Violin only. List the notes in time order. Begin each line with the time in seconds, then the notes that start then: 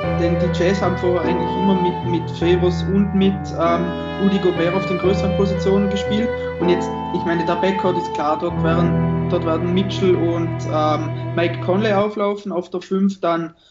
0.03 C5
0.44 B4
1.23 A4
3.65 G#4
4.56 D5
5.05 C5
5.55 B4
6.61 A4
8.49 E4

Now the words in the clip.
denn die Jazz haben vorher eigentlich immer mit, mit Favors und mit ähm, Rudy Gobert auf den größeren Positionen gespielt. Und jetzt, ich meine, der Backcourt ist klar, dort werden, dort werden Mitchell und ähm, Mike Conley auflaufen, auf der 5 dann